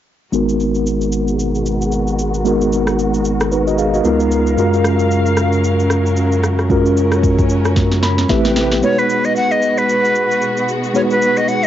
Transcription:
0.32 sub bass G#1, string section B2 G#3 F#4 A#4, tine electric piano G#3 B3 D#4 F#4 A#4, shaker
0.49 shaker
0.60 shaker
0.75 shaker
0.86 shaker
1.01 shaker
1.12 shaker
1.28 shaker
1.39 shaker
1.55 shaker
1.66 shaker
1.81 shaker
1.92 shaker
2.07 shaker
2.19 shaker
2.34 shaker
2.45 tine electric piano G#3 B3 D#4 F#4 A#4, shaker
2.61 shaker
2.72 shaker
2.87 cross-stick, shaker
2.99 shaker
3.14 shaker
3.25 shaker
3.40 cross-stick, shaker
3.52 tine electric piano D#4 B4, shaker
3.67 tine electric piano F#4 D#5, shaker
3.78 tine electric piano G#4 F5, shaker
3.94 tine electric piano F#4 D#5, shaker
4.04 sub bass C#2, string section D#3 B3 F5, tine electric piano G#3 B3 D#4 F4 A#4, shaker
4.20 shaker
4.31 shaker
4.47 shaker
4.57 sub bass F#2, string section C#3 F#3, tine electric piano G#3 C#4 F4 F#4 A#4, shaker
4.73 shaker
4.84 cross-stick, shaker
4.99 shaker
5.11 shaker
5.26 shaker
5.37 cross-stick, shaker
5.52 shaker
5.64 shaker
5.80 shaker
5.90 cross-stick, shaker
6.06 shaker
6.17 shaker
6.32 shaker
6.43 cross-stick, shaker
6.59 cross-stick, shaker
6.69 tine electric piano G#3 C#4 F4 F#4 A#4, string section C#4, kick, shaker
6.86 shaker
6.97 shaker
7.12 cross-stick, shaker
7.23 kick, shaker
7.38 kick, shaker
7.49 shaker
7.65 cross-stick, shaker
7.76 kick, snare, shaker
7.92 snare, shaker
8.03 tine electric piano B5, snare, shaker
8.18 snare, shaker
8.29 sub bass A1, string section C3 A3 G4 B4, tine electric piano A3 C4 E4 G4 B4 E5, kick, snare, shaker
8.45 snare, shaker
8.56 snare, shaker
8.71 snare, shaker
8.82 string section B2 G#3 B3 F#4, tine electric piano G#3 B3 D#4 F#4 B4, flute C#5, shaker
8.98 flute B4, shaker
9.09 shaker
9.24 flute D#5, shaker
9.36 flute F#5, shaker
9.51 flute D#5, shaker
9.62 shaker
9.77 flute B4, shaker
9.89 shaker
10.05 shaker
10.15 shaker
10.31 shaker
10.42 shaker
10.57 shaker
10.68 shaker
10.84 shaker
10.94 tine electric piano G#3 B3 D#4 F#4 B4, flute C#5, shaker
11.11 flute B4, shaker
11.22 shaker
11.37 flute D#5, shaker
11.48 flute F#5, shaker
11.63 shaker

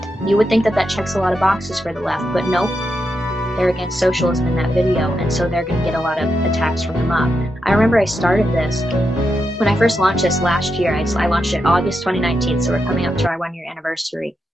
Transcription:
Already playing: double bass E2, grand piano E2 D3 E3 G3 B3 E4, string section D4 E4 G4, violin section A5
0.20 double bass F#1, grand piano F#2 C#3 F#3 A#3 E4, string section A#3 E4 F#4, violin section A#5
0.72 bandoneon C#5 F#5
0.97 bandoneon C#5 E5
1.22 bandoneon A#4 C#5
1.34 bandoneon D5 F#5
1.46 bandoneon C#5 E5
1.71 bandoneon C#5 E5
1.95 bandoneon B4 D5
2.02 bandoneon C#5
2.08 bandoneon B4 D5
2.16 double bass B1, grand piano B1 B2 D3 A3 B3, string section B3 D4 A4
2.20 grand piano F#4
2.43 violin section D6
2.68 clarinet B4
2.80 clarinet A4
3.05 clarinet A4
3.18 violin section B5
3.31 clarinet F#4
3.45 clarinet F#4
3.56 violin section C#6
3.68 violin section B5
4.18 grand piano B1 B2 D#3 F#3 B3, double bass B1, string section B3 D#4 F#4
4.22 grand piano F#4
4.45 violin section B4
4.70 violin section D#5
4.95 double bass F#1, grand piano F#1 F#2 D#3 F#3 B3 F#4, string section B3 D#4 F#4, violin section C#5
5.20 double bass B1, grand piano B1 B2 D#3 G#3 B3 G#4, string section B3 D#4 G#4, violin section B4
5.69 grand piano B1 B2 D#3 G#3 B3 G#4, double bass B1, string section B3 D#4 G#4, violin section D#5
6.18 grand piano E2 E3 G#3 B3 F#4, double bass E2, string section G#3 E4 F#4, violin section E5
6.94 grand piano B1 B2 E3 G#3 B3 F#4, double bass B1, string section G#3 E4 F#4
7.19 grand piano B1 B2 D#3 A3 B3 F#4, double bass B1, string section A3 B3 D#4
7.68 double bass F#1, grand piano F#1 F#2 D#3 A3 B3 F#4, string section A3 B3 D#4
7.94 double bass A1
8.01 grand piano G#1
8.07 grand piano A1
8.13 grand piano A#1 E3
8.17 grand piano B1 B2 F#3 B3 F#4, double bass B1, string section F#3 B3 E4
8.43 violin section B4
8.67 violin section D#5
8.91 double bass B1, grand piano B1 B2 E3 F#3 B3 F#4, string section F#3 B3 E4, violin section C#5
9.15 double bass C#2, grand piano C#2 C#3 E3 G#3 C#4 G#4, string section G#3 C#4 E4, violin section D#5
9.64 double bass G#1, grand piano G#1 G#2 E3 G#3 C#4 G#4, string section G#3 C#4 E4, violin section E5
9.96 grand piano D#2
10.02 grand piano E2
10.08 grand piano F2
10.12 double bass F#1, grand piano F#2 C#3 F#3 A#3, string section A#3 C#4 F#4, violin section F#5
10.16 grand piano F#4
10.64 clarinet F#4
10.87 double bass C#2, grand piano C#2 C#3 F#3 A#3 F#4, string section A#3 C#4 F#4
11.13 clarinet G#4
11.64 double bass F#1, grand piano F#2 C#3 F#3 A#3 F#4, string section A#3 C#4 F#4, clarinet A#4
12.13 double bass B1, grand piano B1 B2 C#3 F#3 B3, string section B3 C#4 F#4
12.17 grand piano F#4
12.41 violin section B4
12.67 violin section D#5
12.90 double bass F#1, grand piano F#1 F#2 C#3 F#3 B3 F#4, string section B3 C#4 F#4, violin section C#5
13.15 double bass G#1, grand piano G#1 G#2 D#3 G#3 B3 G#4, string section B3 D#4 G#4, violin section B4

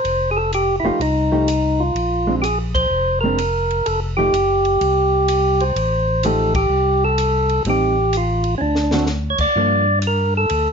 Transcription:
Already playing: tonewheel organ C5
0.04 tonewheel organ F1, ride
0.31 tonewheel organ G#4
0.37 tonewheel organ A4
0.53 tonewheel organ G4, hi-hat pedal, ride
0.80 tonewheel organ F1 E4
0.85 hollow-body jazz guitar F3 A3 D#4 G4, tonewheel organ F4
1.00 tonewheel organ C2 D#4, ride
1.32 hollow-body jazz guitar F3 A3 D#4 G4
1.48 hi-hat pedal, ride
1.80 tonewheel organ F4
1.95 tonewheel organ A#1, ride
2.27 hollow-body jazz guitar G#3 C4 D4
2.42 tonewheel organ G4 G#4, hi-hat pedal, ride
2.75 tonewheel organ C5, kick, ride
2.90 tonewheel organ F1
3.21 hollow-body jazz guitar G#3 C4, tonewheel organ A#4
3.25 hollow-body jazz guitar D4
3.38 hi-hat pedal, ride
3.71 ride
3.86 tonewheel organ F1 A4, ride
4.17 hollow-body jazz guitar F3 A3 D#4 G4, tonewheel organ G4
4.33 tonewheel organ F#1, hi-hat pedal, ride
4.65 ride
4.81 tonewheel organ C2, ride
5.28 hi-hat pedal, ride
5.60 tonewheel organ C5, ride
5.76 tonewheel organ A1, ride
6.23 hollow-body jazz guitar F3 A3 D#4 G4, tonewheel organ A4, hi-hat pedal, ride
6.55 tonewheel organ G4, kick, ride
6.69 tonewheel organ C2
7.05 tonewheel organ A4
7.18 hi-hat pedal, ride
7.49 ride
7.65 tonewheel organ A1, hollow-body jazz guitar G3 C4 D#4, ride
7.70 tonewheel organ G4
8.13 hi-hat pedal, ride
8.17 tonewheel organ F4
8.44 ride
8.58 tonewheel organ D2 C#4 D4
8.75 snare
8.91 hollow-body jazz guitar D3 A3 C4 F#4, snare
9.06 snare, hi-hat pedal
9.30 tonewheel organ C#5
9.38 tonewheel organ D2 D5, kick, crash
9.55 tonewheel organ G2, hollow-body jazz guitar F3 A#3 D4
10.02 hi-hat pedal, ride
10.07 tonewheel organ A#4
10.37 tonewheel organ A4
10.50 tonewheel organ D2, ride

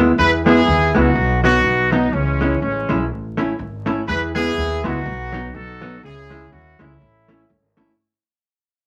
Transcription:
Already playing: upright bass D#2, hollow-body jazz guitar G#3 B3
0.00 hollow-body jazz guitar E4
0.18 upright bass E2, horn section E4 G#4 B4
0.45 hollow-body jazz guitar G#3 B3 E4, horn section B3 E4 G#4
0.67 upright bass D#2
0.94 upright bass C#2, hollow-body jazz guitar G#3 B3 E4, horn section B3 D#4 F#4
1.15 upright bass B1
1.43 hollow-body jazz guitar F#3 B3 D#4, horn section B3 D#4 F#4
1.64 upright bass B1
1.91 hollow-body jazz guitar F#3 B3 D#4, horn section D#4
2.13 upright bass C#2, horn section E3 G#3 C#4
2.41 hollow-body jazz guitar G#3 C#4 E4
2.62 upright bass A1, horn section E3 G#3 C#4
2.89 upright bass B1, hollow-body jazz guitar G#3 C#4 E4
3.10 upright bass A1
3.37 hollow-body jazz guitar A3 C#4 E4
3.59 upright bass G#1, muted hollow-body jazz guitar stroke
3.86 hollow-body jazz guitar A3 C#4 E4
4.08 upright bass E2, horn section E4 G#4 B4
4.35 hollow-body jazz guitar G#3 B3 E4, horn section B3 E4 G#4
4.57 upright bass D#2
4.84 upright bass C#2, hollow-body jazz guitar G#3 B3 E4, horn section B3 D#4 F#4
5.06 upright bass B1
5.33 hollow-body jazz guitar F#3 B3 D#4
5.54 upright bass B1, horn section D#4 F#4 A4
5.81 hollow-body jazz guitar F#3 B3 D#4
6.03 upright bass C#2, horn section C#4 E4 G#4
6.30 hollow-body jazz guitar G#3 C#4 E4
6.52 upright bass D#2, horn section F#4
6.79 upright bass C#2, hollow-body jazz guitar G#3 C#4 E4, horn section A3 C#4 E4
7.01 upright bass A1
7.28 hollow-body jazz guitar A3 C#4 E4
7.49 upright bass G#1, muted hollow-body jazz guitar stroke
7.77 hollow-body jazz guitar A3 C#4 E4

